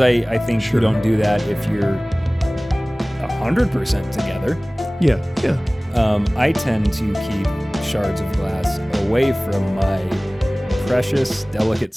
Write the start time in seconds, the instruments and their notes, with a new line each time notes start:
Already playing: upright piano F4 F5
0.03 fingered electric bass A1, string section C3 E3 A3 E4
0.34 fingered electric bass A1, upright piano E4 E5
0.64 fingered electric bass A1
0.93 fingered electric bass A1, upright piano E3 A3 C4 D4 D5
1.23 fingered electric bass A1, upright piano C4 C5, snare
1.38 snare
1.53 fingered electric bass A1
1.67 high tom
1.82 fingered electric bass A1, upright piano E4 E5, mid tom
2.11 fingered electric bass B1, floor tom
2.26 floor tom
2.41 fingered electric bass C2, string section C3 G3, upright piano E3 G3 C4 E4 E5, kick, closed hi-hat
2.57 snare
2.71 fingered electric bass C2, upright piano G4 G5, kick, closed hi-hat
2.86 closed hi-hat
3.00 fingered electric bass C2, snare, clap
3.15 closed hi-hat
3.29 fingered electric bass C2, upright piano G4 G5, closed hi-hat
3.45 closed hi-hat
3.59 fingered electric bass C2, kick, closed hi-hat
3.89 fingered electric bass C2, upright piano E3 G3 C4, kick, closed hi-hat
4.04 closed hi-hat
4.18 fingered electric bass C2, upright piano E4 E5, snare, clap
4.48 fingered electric bass G1, closed hi-hat
4.63 closed hi-hat
4.78 fingered electric bass F1, string section C3 F3 A3 A4, upright piano F3 A3 C4 F4 F5, closed hi-hat
5.08 fingered electric bass F1, kick, closed hi-hat
5.23 closed hi-hat
5.37 fingered electric bass F1, snare, clap
5.67 fingered electric bass F1, kick, closed hi-hat
5.81 closed hi-hat
5.96 fingered electric bass F1, kick, closed hi-hat
6.26 fingered electric bass F1, kick, closed hi-hat
6.40 closed hi-hat
6.55 fingered electric bass F1, upright piano D4 D5, snare, clap
6.85 fingered electric bass D2, string section D3, kick, closed hi-hat
7.00 closed hi-hat
7.15 upright piano E4 E5, closed hi-hat
7.30 snare
7.44 fingered electric bass D2, upright piano D4 D5, kick, closed hi-hat
7.60 closed hi-hat
7.74 fingered electric bass D2, upright piano F3 A3 D4, snare, clap
8.04 fingered electric bass D2, upright piano E4 E5, closed hi-hat
8.19 closed hi-hat
8.33 fingered electric bass D2, kick, closed hi-hat
8.49 closed hi-hat
8.64 fingered electric bass D2, upright piano F4 F5, kick, closed hi-hat
8.78 closed hi-hat
8.93 fingered electric bass D2, snare, clap
9.22 fingered electric bass F1, upright piano E4 E5, closed hi-hat
9.37 closed hi-hat
9.52 fingered electric bass G1, string section G3 B3 G4, upright piano G3 B3 D4, closed hi-hat
9.67 closed hi-hat
9.82 fingered electric bass G1, upright piano D4 D5, kick, closed hi-hat
9.97 closed hi-hat
10.12 fingered electric bass G1, snare, clap
10.27 closed hi-hat
10.41 fingered electric bass G1, upright piano C4 C5, kick, closed hi-hat
10.56 closed hi-hat
10.70 fingered electric bass G1, upright piano B3 B4, kick, snare
10.86 snare
11.00 fingered electric bass G1
11.15 snare
11.30 fingered electric bass G1, snare
11.60 fingered electric bass F1, snare
11.74 snare